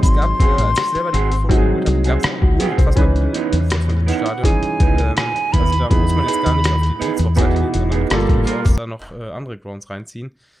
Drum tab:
HH |xxxxxxxxx-xxx-xx|xxxxxxxxxxxxxxxx|xxxxxxxxxxxxxxxx|
SD |----r-------r---|----r-------r---|----r-------r---|
BD |o-o-----o----o-o|o-------o-o---o-|o-------o----o-o|